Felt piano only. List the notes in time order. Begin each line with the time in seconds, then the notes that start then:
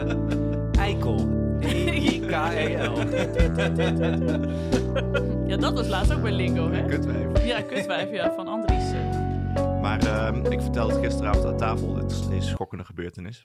Already playing: D3 A3 D4 E4 A4
0.30 D4
0.74 A2
1.18 A3
1.63 D4
2.06 E4
2.51 A4
2.96 D4
3.40 E3
3.85 B3
4.28 D4
4.72 G4
5.15 B4
5.59 D4
6.02 B2
6.47 B3
6.91 D4
7.35 D4 D5
8.24 E4 E5
8.68 A3 C#4 F#4 F#5
9.56 C#4 C#5
10.45 B3 B4
10.81 C5
10.89 C#4 C#5
11.33 A3 C#4 F#4 C#5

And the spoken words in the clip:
Eikel. E E-I-K-E-L. Ja, dat was laatst ook bij Lingo, hè? Kutwijf. Ja, kutwijf, ja, van Andries. eh. Maar ehm, ik vertelde het gisteravond aan tafel, dit, deze schokkende gebeurtenis.